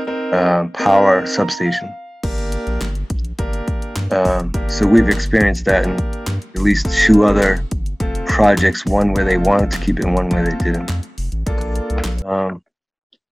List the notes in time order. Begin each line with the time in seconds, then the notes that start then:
0.07 C4 D#4 A#4
0.79 C4 D#4 A#4
1.37 A#5
1.66 F5
2.23 G1 A#3 D4 G4 A#4, kick, closed hi-hat, crash
2.38 closed hi-hat
2.52 closed hi-hat
2.67 A#1, closed hi-hat
2.81 G1, snare, clap, closed hi-hat
2.95 closed hi-hat
3.10 A#1, kick, closed hi-hat
3.25 closed hi-hat
3.38 G1 A#3 D4 G4 A#4, kick, closed hi-hat
3.53 closed hi-hat
3.68 kick, closed hi-hat
3.82 closed hi-hat
3.96 G2, snare, clap, closed hi-hat
4.11 closed hi-hat
4.25 G1, kick, open hi-hat
4.40 F1, closed hi-hat
4.54 G1 A#3 D4 G4 A#4, kick, closed hi-hat
4.69 closed hi-hat
4.83 closed hi-hat
4.97 A#1, closed hi-hat
5.11 G1, snare, clap, closed hi-hat
5.26 closed hi-hat
5.40 A#1, kick, closed hi-hat
5.55 closed hi-hat
5.69 G1 A#3 D4 G4 A#4, kick, closed hi-hat
5.84 closed hi-hat
5.98 kick, closed hi-hat
6.13 closed hi-hat
6.27 G2, snare, clap, closed hi-hat
6.42 closed hi-hat
6.56 G1, open hi-hat
6.71 G1, closed hi-hat
6.85 F1 A3 C4 F4 A4, kick, closed hi-hat
6.99 closed hi-hat
7.14 closed hi-hat
7.28 G1, closed hi-hat
7.42 F1, snare, clap, closed hi-hat
7.57 closed hi-hat
7.71 G1, kick, closed hi-hat
7.86 closed hi-hat
8.00 F1 A3 C4 F4 A4, kick, closed hi-hat
8.15 closed hi-hat
8.29 kick, closed hi-hat
8.44 closed hi-hat
8.57 F2, snare, clap, closed hi-hat
8.73 closed hi-hat
8.87 F1, kick, open hi-hat
9.01 G1, closed hi-hat
9.16 F1 A3 C4 F4 A4, kick, closed hi-hat
9.30 closed hi-hat
9.45 closed hi-hat
9.59 G1, kick, closed hi-hat
9.73 F1, snare, clap, closed hi-hat
9.88 closed hi-hat
10.02 G1, kick, closed hi-hat
10.17 closed hi-hat
10.31 F1 A3 C4 F4 A4, kick, closed hi-hat
10.46 closed hi-hat
10.60 kick, closed hi-hat
10.74 closed hi-hat
10.88 F2, snare, clap, closed hi-hat
11.03 closed hi-hat
11.18 F1, open hi-hat
11.32 A1, closed hi-hat
11.46 A#1 A#3 D4 F4 A4, kick, closed hi-hat
11.61 closed hi-hat
11.75 closed hi-hat
11.90 C2, closed hi-hat
12.04 A#1, snare, clap, closed hi-hat
12.18 closed hi-hat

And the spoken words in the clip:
um, power substation. Um, so we've experienced that in at least two other projects, one where they wanted to keep it and one where they didn't. Um,